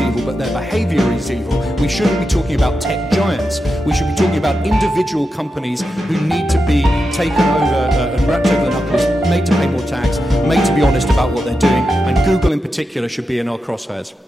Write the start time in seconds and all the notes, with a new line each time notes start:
Already playing: D2 D3 A3 D4 F4 A#4
0.17 A1 D4 F4 G4, closed hi-hat
0.44 A#1 C4 D4 F4 C5, closed hi-hat
0.70 F2 D4 F4 A#4, closed hi-hat
0.97 C2 A#3 D4 F4 A#4, snare, closed hi-hat
1.24 D2 D4 F4 G4, closed hi-hat
1.51 C2 D4 F4 A#4, kick, closed hi-hat
1.65 C4 A4
1.78 A#1 D4 F4 A#4, kick, closed hi-hat
1.93 A#3 G4
2.04 A#1 A3 A#3 D4 F4 A#4, snare, closed hi-hat
2.19 F3 D4
2.31 C2 D4 F4 A#4, kick, closed hi-hat
2.58 D2 D3 A3 D4 F4 A4, kick, closed hi-hat
2.85 A1 D4 F4 A4 F5, closed hi-hat
3.11 F2 A3 D4 F4 A4, snare, closed hi-hat
3.38 D2 D4 F4 A4 D5, closed hi-hat
3.64 D2 D4 F4 A4, kick, closed hi-hat
3.91 D#2 D4 F4 A4 G5, kick, closed hi-hat
4.17 F2 A3 D4 F4 A4, snare, closed hi-hat
4.44 D#2 D4 F4 A4 F5, snare, closed hi-hat
4.71 A5, kick, crash
5.79 snare
5.96 snare
6.14 snare
6.31 G4 G5, mid tom
6.49 floor tom
6.57 F4 F5
6.67 floor tom
6.82 A#1 D3 A#3 D4 F4 A#4 A#5, kick, crash
7.11 D4 F4 A#4, closed hi-hat
7.24 A#1
7.31 G#4 G#5
7.35 A#3 D4 A4 A5, snare, closed hi-hat
7.39 D4 F4 A#4
7.61 D2 G4 G5
7.65 D4 F4 A#4, closed hi-hat
7.87 F4 F5
7.91 D4 F4 A#4, kick, closed hi-hat
8.18 C2 D4 F4 A#4, kick, closed hi-hat
8.26 D4 D5
8.30 A#1
8.44 A#1 A#3 D4 F4 A#4, snare, closed hi-hat
8.66 C4 C5
8.70 A1 D4 G4, snare, closed hi-hat
8.85 snare
8.90 D4 D#4 D#5
8.94 A#1 D5
8.98 D4 F4 A#4, closed hi-hat
9.20 F2 F4 F5
9.24 D4 F4 G4, closed hi-hat
9.51 A#3 D4 F4 A#4, snare, closed hi-hat
9.78 D2 D4 F4 A#4, closed hi-hat
10.04 C2 D4 F4 A#4, kick, closed hi-hat
10.16 C4 A4
10.30 D4 F4 A#4, kick, closed hi-hat
10.43 A#1 A#3 G4
10.56 A3 A#3 D4 F4 G4 A#4 G5, snare, closed hi-hat
10.70 F3 D4
10.82 C2 D4 F4 A#4 F5, kick, open hi-hat
10.98 snare
11.09 D2 F3 D4 F4 A4 A#4 A#5, kick, closed hi-hat
11.37 D4 F4 A4, closed hi-hat
11.50 D2
11.62 A3 D4 F4 A4 A5, snare, closed hi-hat
11.87 D4 G4 G5, closed hi-hat
11.91 F2 F4 A4
12.03 snare
12.14 D4 F4 A4 F5, kick, closed hi-hat
12.42 D#2 D4 F4 A4, kick, closed hi-hat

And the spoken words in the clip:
evil, but their behaviour is evil, we shouldn't be talking about tech giants. We should be talking about individual companies who need to be taken over uh, and wrapped over the knuckles, made to pay more tax, made to be honest about what they're doing, and Google in particular should be in our crosshairs.